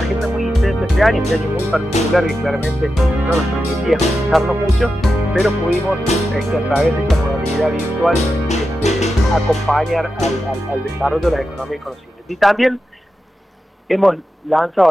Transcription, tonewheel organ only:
Already playing: C#3 D#3 A#3 G4
0.90 D#3 C4 G4
2.98 F3 G#3 F4 G#4
5.04 G#3 C4 D#4 G4
7.11 D#3 A#3 C#4 G4
9.17 G#3 C4 D#4 F#4
9.24 G4
11.24 A#3 C#4 D#4 F4
11.31 G4

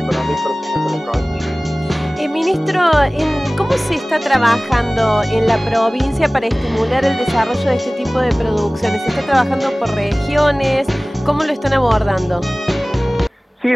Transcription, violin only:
Already playing: F#5
0.15 A#5
0.65 A#5
0.92 F#5
1.17 F5
1.93 F#5
3.21 D#5
3.48 B4
3.98 D#5
4.22 F5
4.48 D#5
4.74 F#5
5.49 G#5
7.04 F#5
7.29 F5
7.43 D#5
7.55 C#5
8.07 B4
8.31 A#4
8.84 F#5
9.10 F5
9.21 D#5
9.33 C#5
9.85 D#5
10.11 F5
12.43 D#5
12.70 C#5
12.83 B4
12.96 A#4

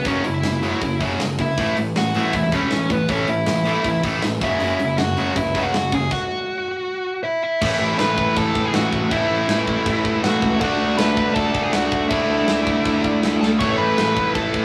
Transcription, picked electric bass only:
0.05 F#1
0.24 F#1
0.43 F#1
0.81 F#1
1.00 F#1
1.20 F#1
1.58 A1
1.77 A1
1.96 A1
2.15 A1
2.34 E1
2.72 A1
2.90 A1
3.09 A1
3.28 A1
3.48 A1
3.85 A1
4.04 A1
4.23 A1
4.42 F#1
4.61 F#1
4.80 F#1
4.99 F#1
5.18 F#1
5.36 C#2
5.74 F#1
5.93 F#1
7.62 A1
7.80 A1
8.00 A1
8.37 A1
8.55 A2
8.74 A1
8.93 A1
9.11 A1
9.30 A1
9.48 A1
9.86 A1
10.05 A2
10.24 A1
10.42 C#2
10.61 D2
10.81 D2
10.99 D2
11.36 D2
11.54 D3
11.75 D2
11.92 D2
12.11 D2
12.30 D2
12.49 D2
12.86 D2
13.05 D3
13.23 D2
13.42 D2
13.61 A1
13.80 A1
13.99 A1
14.36 A1
14.54 A2

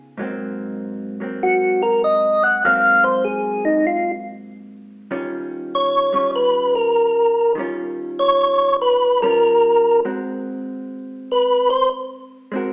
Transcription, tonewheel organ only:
1.43 F#4
1.82 A#4
2.04 D#5
2.44 F#5
2.65 F5
3.04 C5
3.24 G#4
3.65 D#4
3.87 F4
5.75 C#5
6.36 B4
6.75 A#4
8.19 C#5
8.81 B4
9.22 A#4
11.31 B4
11.70 C5

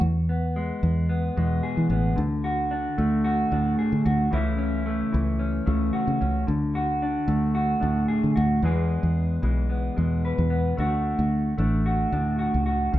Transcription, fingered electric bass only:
0.01 E2
0.83 E2
1.37 E2
1.77 E3
1.90 A1
2.18 D2
2.98 D2
3.52 D2
3.92 D3
4.06 D2
4.33 C#2
5.14 C#2
5.67 C#2
6.07 C#3
6.21 C#2
6.48 D2
7.28 D2
7.83 D2
8.24 D3
8.37 D2
8.62 E2
9.03 E2
9.43 B1
9.98 E2
10.38 E2
10.78 D2
11.19 D2
11.58 A1
12.12 D2
12.54 C#2
12.94 C#2

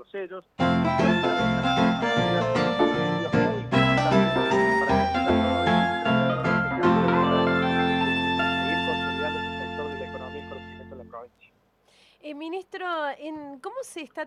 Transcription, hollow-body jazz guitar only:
0.60 C4
0.85 E4
0.99 F4
1.23 C4
1.63 C4
2.02 A#3
2.41 A3
2.56 A#3
3.73 C4
3.97 D4
4.12 E4
4.51 G4
4.91 C4
5.14 C4
6.83 F4

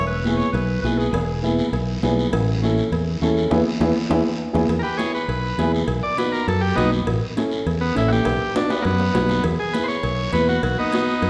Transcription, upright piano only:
0.25 B3 E4 G#4
0.84 B3 E4 G#4
1.42 B3 E4 G#4
2.03 B3 E4 G#4
2.62 C#4 E4 A4
3.21 C#4 E4 A4
3.50 B3 E4 G#4
3.81 B3 E4 G#4
4.09 B3 E4 G#4
4.53 B3 E4 G#4
4.98 B3 E4 G#4
5.59 B3 E4 G#4
6.17 B3 D#4 F#4
6.76 B3 D#4 F#4
7.36 C#4 E4 A4
7.94 C#4 E4 A4
8.55 B3 D#4 F#4
9.13 B3 D#4 F#4
9.74 B3 E4 G#4
10.33 B3 E4 B4
10.93 B3 D#4 F#4

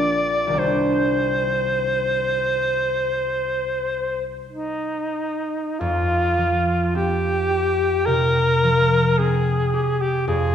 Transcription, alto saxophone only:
Already playing: D5
0.59 C5
4.49 D#4
5.80 F4
6.96 G4
8.06 A#4
9.19 G#4
10.01 G4
10.28 G#4

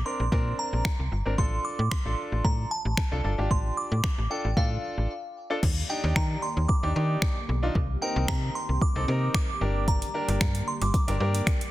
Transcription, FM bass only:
0.20 A#1
0.32 A#2
0.73 A#1
1.00 C2
1.12 G1
1.26 G#1
1.38 A1
1.79 A2
2.05 A1
2.32 A1
2.45 A2
2.85 A1
3.12 C2
3.24 G1
3.39 G#1
3.51 A1
3.92 A2
4.18 A1
4.45 A1
4.57 A2
4.98 A1
5.63 D#2
6.04 D#2
6.16 D#3
6.57 D#2
6.83 D#2
6.96 D#3
7.49 B1
7.75 C2
8.16 C2
8.29 C3
8.69 C2
8.96 C2
9.08 C3
9.61 G1
10.28 G1
10.41 G2
10.81 G1
11.08 G1
11.20 G2

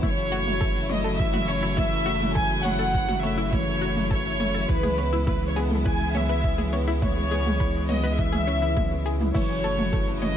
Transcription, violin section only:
0.02 C#5
0.90 D#5
1.19 E5
1.48 C#5
1.77 E5
2.35 G#5
2.64 F#5
3.22 E5
3.51 C#5
4.10 C#5
4.67 B4
5.26 B4
5.48 C#5
5.58 B4
5.66 A4
5.76 B4
5.85 G#5
6.15 E5
7.03 C#5
7.90 D#5
8.18 E5
9.34 C#5
10.23 D#5

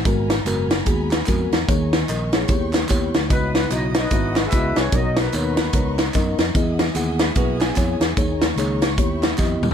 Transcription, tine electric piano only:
0.05 G#2 G#3 B3 F#4 A#4
0.46 G#3 B3 F#4 A#4
0.85 G#3 B3 F#4 G#4
1.27 G#3 B3 F#4 A#4
1.68 D#3 A#3 D#4 G#4 C#5
2.09 A#4 D#5
2.34 G#4 C#5
2.49 D#3 B3 E4 G4 C#5
2.89 B3 E4 G4 C#5
3.30 C#3 B3 E4 F#4 D#5
3.70 B3 E4 F#4 D#5
4.11 B3 E4 F#4 E5
4.53 B3 E4 F#4 D#5
4.93 B2 B3 D#4 A#4 C#5
5.33 B3 D#4 A#4 C#5
5.74 B3 D#4 A#4 C#5
6.14 B3 D#4 A#4 D#5
6.55 E3 B3 E4 G#4 D#5
6.95 B3 E4 G#4 F#5
7.36 B3 E4 G#4 B4
7.76 B3 E4 G#4 C#5
8.16 D#3 A#3 D#4 G#4 C#5
8.58 A#3 D#4 G#4 C#5
8.97 D#3 B3 E4 G4 C#5
9.38 B3 E4 G4 D#5

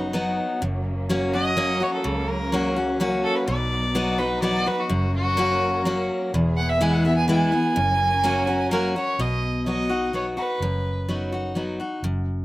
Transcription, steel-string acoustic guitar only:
Already playing: F#2 D#4 F#4
0.13 F#3 B3 D#4 F#4
0.62 F#2
1.09 F#3 A#3 C#4 F#4
1.33 C#4 F#4
1.57 F#3 A#3 C#4 F#4
1.80 C#4 F#4
2.04 C#3
2.52 F#3 A#3 C#4 F#4
2.76 C#4 F#4
3.00 F#3 A#3 C#4 F#4
3.48 B2
3.95 F#3 B3 D#4 F#4
4.18 D#4 F#4
4.42 F#3 B3 D#4 F#4
4.66 D#4 F#4
4.89 F#2
5.37 F#3 A#3 C#4 F#4
5.85 F#3 A#3 C#4 F#4
6.34 E2
6.81 E3 G#3 B3 E4
7.05 B3 E4
7.28 E3 G#3 B3 E4
7.52 B3 E4
7.76 F#2
8.24 F#3 A#3 C#4 F#4
8.47 C#4 F#4
8.71 F#3 A#3 C#4 F#4
8.96 C#4 F#4
9.20 B2
9.66 F#3 B3 D#4 F#4
9.89 D#4 F#4
10.13 F#3 B3 D#4 F#4
10.37 D#4 F#4
10.62 F#2
11.09 F#3 B3 D#4 F#4
11.32 D#4 F#4
11.55 F#3 B3 D#4 F#4
11.80 D#4 F#4
12.04 F#2

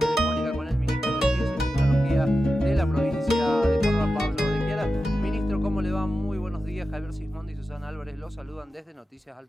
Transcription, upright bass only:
0.01 D#2
0.19 D#2
0.54 D#2
0.71 B1
1.06 B1
1.23 B1
1.59 B1
1.75 C#2
2.09 C#2
2.25 C#2
2.60 C#2
2.76 D#2
3.11 D#2
3.27 D#2
3.64 D#2
3.82 G#1
4.21 G#1
4.39 G#1
4.83 G#1
5.06 G#1

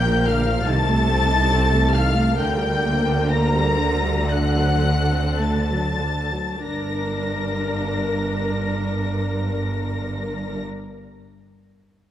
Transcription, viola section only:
Already playing: A#4
0.06 F3
0.26 D3
0.45 F3
0.66 D#3 A4
0.86 A3
1.07 C4
1.28 D#4
1.50 C4
1.71 A3
1.93 D#3
2.15 A3
2.37 D3 A#4
2.59 G3
2.82 A#3
3.06 D4
3.28 A#3
3.53 G3
3.77 D3
4.02 G3
4.27 D3 A4
4.54 F#3
4.81 A3
5.10 C4
5.39 A3
5.69 F#3
6.00 D3
6.33 F#3
6.64 D4 A#4

